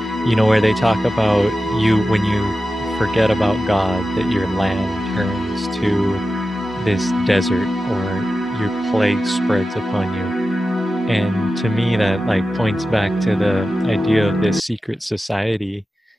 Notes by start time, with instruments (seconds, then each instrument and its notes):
Already playing: synth drone C#2, ambient pad F#3 B3 E4 G#4, violin section B5
5.43 ambient pad F#4
10.93 ambient pad D2
13.80 ambient pad G#4